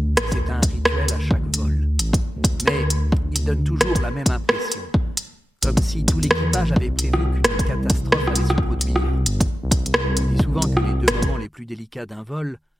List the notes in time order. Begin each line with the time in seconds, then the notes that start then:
Already playing: D2
0.17 A1, cross-stick, closed hi-hat
0.32 kick, closed hi-hat
0.40 D2
0.62 kick, closed hi-hat
0.85 cross-stick
1.08 closed hi-hat
1.31 kick
1.54 closed hi-hat
1.99 A1, closed hi-hat
2.13 kick, closed hi-hat
2.36 D2
2.44 kick, closed hi-hat
2.59 D2, closed hi-hat
2.67 cross-stick
2.90 closed hi-hat
3.12 kick
3.36 closed hi-hat
3.80 A1, cross-stick, closed hi-hat
3.95 kick, closed hi-hat
4.26 kick, closed hi-hat
4.49 cross-stick
4.72 closed hi-hat
4.94 kick
5.17 closed hi-hat
5.63 A1, closed hi-hat
5.77 kick, closed hi-hat
6.08 E2, kick, closed hi-hat
6.23 closed hi-hat
6.31 cross-stick
6.53 A1, closed hi-hat
6.76 C2, kick
6.99 closed hi-hat
7.13 cross-stick
7.44 G1, cross-stick, closed hi-hat
7.59 kick, closed hi-hat
7.67 C2
7.90 kick, closed hi-hat
8.12 cross-stick
8.27 cross-stick
8.35 closed hi-hat
8.50 cross-stick
8.58 kick
8.81 closed hi-hat
8.96 cross-stick
9.26 G1, closed hi-hat
9.40 kick, closed hi-hat
9.63 C2
9.71 kick, closed hi-hat
9.86 C2, closed hi-hat
9.94 cross-stick
10.17 closed hi-hat
10.39 kick
10.62 closed hi-hat
10.77 cross-stick
11.08 G1, cross-stick, closed hi-hat
11.22 kick, closed hi-hat